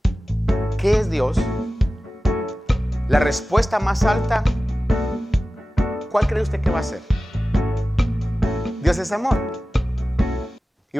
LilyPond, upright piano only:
\new Staff \with { instrumentName = "Upright piano" } { \time 4/4 \key a \major \tempo 4 = 68 r8 <cis' e' fis' a'>16 r8. <cis' e' fis' a'>16 r8 <fis' a'>16 <cis' e' fis' a'>16 r8. <cis' e' fis' a'>16 r16 | r8 <b d' fis' a'>16 r8. <b d' fis' a'>16 r8. <b d' fis' a'>16 r8. <b d' fis' a'>16 r16 | r8 <cis' e' fis' a'>16 r8. <cis' e' fis' a'>16 r8 <fis' a'>16 <cis' e' fis' a'>16 r8. <cis' e' fis' a'>16 r16 | }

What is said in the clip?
¿qué es Dios? La respuesta más alta, ¿cuál cree usted que va a ser? Dios es amor. ¿Y